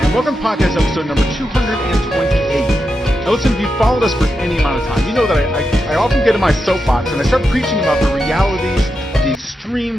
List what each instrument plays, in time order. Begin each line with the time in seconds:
Already playing: lead electric guitar D#4
0.02 fingered electric bass D#2, steel-string acoustic guitar D#3 A#3 C#4 F#4, clean electric guitar F#4 C#5, kick, snare, crash
0.58 fingered electric bass D#2, steel-string acoustic guitar A#3 C#4 F#4, clean electric guitar C#4 A#4, kick, snare
0.77 fingered electric bass D#2, steel-string acoustic guitar D#3 A#3 C#4 F#4, clean electric guitar C#4 A#4, kick, snare
1.16 fingered electric bass D#2, steel-string acoustic guitar D#3 A#3 C#4 F#4, clean electric guitar C#4 A#4, kick, snare, crash
1.54 fingered electric bass C#2, steel-string acoustic guitar C#3 G#3 B3 F4 G#4, clean electric guitar F4 B4, lead electric guitar A#4, kick, crash
1.73 steel-string acoustic guitar B3 F4 G#4, lead electric guitar G#4, open hi-hat
1.83 fingered electric bass B1, clean electric guitar A#3 F#4
1.91 steel-string acoustic guitar G#3 B3 F4 G#4, clean electric guitar B3 G#4, kick, snare, closed hi-hat
2.10 fingered electric bass C#2, clean electric guitar A#3 F#4, steel-string acoustic guitar B3 F4 G#4, lead electric guitar C#5, open hi-hat
2.29 fingered electric bass G#1, steel-string acoustic guitar C#3 G#3 B3 F4 G#4, clean electric guitar B3 G#4, kick, closed hi-hat
2.49 fingered electric bass B1, steel-string acoustic guitar B3 F4 G#4, clean electric guitar C#4 A#4, open hi-hat
2.68 fingered electric bass D#2, steel-string acoustic guitar G#3 B3 F4 G#4, clean electric guitar F4 B4, kick, snare, closed hi-hat
2.86 fingered electric bass B1, clean electric guitar B3 G#4, steel-string acoustic guitar B3 F4 G#4, open hi-hat
3.06 fingered electric bass C#2, steel-string acoustic guitar C#3 G#3 B3 F4 G#4, clean electric guitar F4 C#5, lead electric guitar B4, kick, closed hi-hat
3.24 steel-string acoustic guitar B3 F4 G#4, clean electric guitar C#4 A#4, lead electric guitar A#4, open hi-hat
3.35 fingered electric bass B1
3.44 steel-string acoustic guitar G#3 B3 F4 G#4, clean electric guitar B3 G#4, kick, snare, closed hi-hat
3.63 fingered electric bass C#2, steel-string acoustic guitar B3 F4 G#4, clean electric guitar C#4 A#4, lead electric guitar G#4, open hi-hat
3.82 fingered electric bass G#1, steel-string acoustic guitar C#3 G#3 B3 F4 G#4, kick, closed hi-hat
4.01 fingered electric bass B1, steel-string acoustic guitar B3 F4 G#4, clean electric guitar D#4 B4, open hi-hat
4.20 fingered electric bass C#2, steel-string acoustic guitar G#3 B3 F4 G#4, clean electric guitar F4 C#5, kick, snare, closed hi-hat
4.39 fingered electric bass G#1, steel-string acoustic guitar B3 F4 G#4, clean electric guitar D#4 B4, open hi-hat
4.58 fingered electric bass A#1, steel-string acoustic guitar A#2 D#3 A#3 F4 A#4, clean electric guitar D#4 A#4, lead electric guitar B4, kick, closed hi-hat
4.77 steel-string acoustic guitar A#3 F4 A#4, lead electric guitar A#4, open hi-hat
4.87 fingered electric bass G#1, clean electric guitar A#3 F#4
4.96 steel-string acoustic guitar D#3 A#3 F4 A#4, clean electric guitar D#4 G#4, kick, snare, closed hi-hat
5.15 fingered electric bass A#1, clean electric guitar A#3 F#4, steel-string acoustic guitar A#3 F4 A#4, lead electric guitar D#5, open hi-hat
5.34 fingered electric bass F2, steel-string acoustic guitar A#2 D#3 A#3 F4 A#4, clean electric guitar D#4 A#4, kick, closed hi-hat
5.53 fingered electric bass F1, steel-string acoustic guitar A#3 F4 A#4, clean electric guitar D#4 B4, open hi-hat
5.72 fingered electric bass G#1, steel-string acoustic guitar D#3 A#3 F4, clean electric guitar F4 C#5, kick, snare, closed hi-hat
5.91 fingered electric bass G#1, steel-string acoustic guitar A#3 F4 A#4, clean electric guitar C#4 A#4, open hi-hat
6.09 fingered electric bass A#1, steel-string acoustic guitar A#2 D#3 A#3 F4 A#4, clean electric guitar F4 C#5, lead electric guitar C#5, kick, closed hi-hat
6.29 steel-string acoustic guitar A#3 F4 A#4, clean electric guitar C#4 A#4, lead electric guitar B4, open hi-hat
6.39 fingered electric bass G#1
6.48 steel-string acoustic guitar D#3 A#3 F4 A#4, clean electric guitar D#4 G#4, kick, snare, closed hi-hat
6.67 fingered electric bass A#1, steel-string acoustic guitar A#3 F4 A#4, clean electric guitar C#4 A#4, lead electric guitar A#4, open hi-hat
6.86 fingered electric bass F2, steel-string acoustic guitar A#2 D#3 A#3 F4 A#4, kick, closed hi-hat
7.05 fingered electric bass D#2, steel-string acoustic guitar A#3 F4 A#4, clean electric guitar D#4 B4, open hi-hat
7.24 fingered electric bass F2, steel-string acoustic guitar D#3 A#3 F4 A#4, clean electric guitar F4 C#5, kick, snare, closed hi-hat
7.43 fingered electric bass D#2, clean electric guitar C#4 A#4, steel-string acoustic guitar C#4 D#4 A#4, kick, open hi-hat
7.63 steel-string acoustic guitar D#3 F#3 C#4 D#4 A#4, clean electric guitar C#4 A#4, lead electric guitar D#5, closed hi-hat
7.82 steel-string acoustic guitar C#4 D#4 A#4, lead electric guitar C#5, open hi-hat
7.92 fingered electric bass C#2, clean electric guitar A#3 F#4
8.00 steel-string acoustic guitar F#3 C#4 D#4 A#4, clean electric guitar C#4 G#4, kick, snare, closed hi-hat
8.20 fingered electric bass D#2, clean electric guitar A#3 F#4, steel-string acoustic guitar C#4 D#4 A#4, lead electric guitar F#5, open hi-hat
8.38 fingered electric bass A#1, steel-string acoustic guitar D#3 F#3 C#4 D#4 A#4, clean electric guitar C#4 A#4, kick, closed hi-hat
8.57 fingered electric bass F#1, steel-string acoustic guitar C#4 D#4 A#4, clean electric guitar D#4 B4, open hi-hat
8.76 fingered electric bass A#1, steel-string acoustic guitar F#3 C#4 D#4 A#4, clean electric guitar F#4 C#5, kick, snare, closed hi-hat
8.95 fingered electric bass C#2, clean electric guitar C#4 A#4, steel-string acoustic guitar C#4 D#4 A#4, open hi-hat
9.13 fingered electric bass D#2, steel-string acoustic guitar D#3 F#3 C#4 D#4 A#4, clean electric guitar F#4 C#5, lead electric guitar D#5, kick, closed hi-hat
9.32 steel-string acoustic guitar A#4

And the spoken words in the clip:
and welcome to podcast episode number 228. Now listen, if you've followed us for any amount of time, you know that I, I, I often get in my soapbox and I start preaching about the realities of the extreme